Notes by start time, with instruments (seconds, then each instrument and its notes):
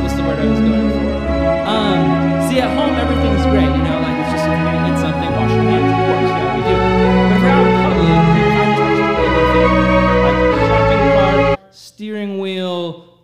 Already playing: double bass section C#2, viola section C#4, cello section C#4, violin section C#5 E5
0.37 viola section A3
0.82 viola section G#3
1.26 double bass section E2, viola section C#4, cello section E4, violin section E5
1.69 cello section F#4, violin section F#5
2.13 cello section E4, violin section E5
2.56 double bass section D#2, viola section C4, cello section D#4, violin section D#5 F#5
2.99 cello section C#4, violin section C#5
3.43 cello section C4, violin section C5
3.66 cello section C#4, violin section C#5
3.88 double bass section E2, viola section B3, cello section D#4, violin section D#5 G#5
4.83 cello section C#4, violin section C#5
5.31 double bass section A1, viola section A3, cello section F#4, violin section F#5
5.77 viola section C#4
6.22 viola section A3
6.63 double bass section B1, viola section F#3, cello section A4, violin section F#5 A5
7.06 cello section B4, violin section B5
7.49 cello section A4, violin section A5
7.91 double bass section C#2, viola section E3, cello section G#4, violin section E5 G#5
8.33 viola section G#3, violin section D#5
8.75 viola section E4, violin section C#5
9.19 double bass section B1, viola section D#4, cello section B4, violin section B5
9.64 cello section C#5, violin section C#6
10.08 cello section B4, violin section B5
10.54 double bass section A1, viola section C#4, cello section A4, violin section C#5 A5
10.99 cello section G#4, violin section G#5